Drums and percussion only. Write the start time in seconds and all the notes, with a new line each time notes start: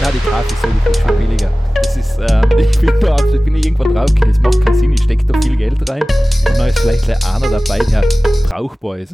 0.05 open hi-hat
0.49 open hi-hat
0.64 cross-stick
0.94 open hi-hat
1.08 cross-stick
1.39 open hi-hat
1.84 open hi-hat
2.28 open hi-hat
2.43 cross-stick
2.73 open hi-hat
2.88 cross-stick
3.18 open hi-hat
3.63 open hi-hat
4.08 open hi-hat
4.22 cross-stick
4.52 open hi-hat
4.67 cross-stick
4.97 open hi-hat
5.42 open hi-hat
5.87 open hi-hat
6.01 cross-stick
6.09 tambourine
6.24 tambourine
6.32 open hi-hat, tambourine
6.46 cross-stick, tambourine
6.54 tambourine
6.69 tambourine
6.76 open hi-hat, tambourine
6.92 tambourine
6.99 tambourine
7.14 tambourine
7.21 open hi-hat, tambourine
7.36 tambourine
7.44 tambourine
7.58 tambourine
7.66 open hi-hat, tambourine
7.80 cross-stick, tambourine
7.88 tambourine
8.03 tambourine
8.10 open hi-hat, tambourine
8.25 cross-stick, tambourine
8.33 tambourine
8.47 tambourine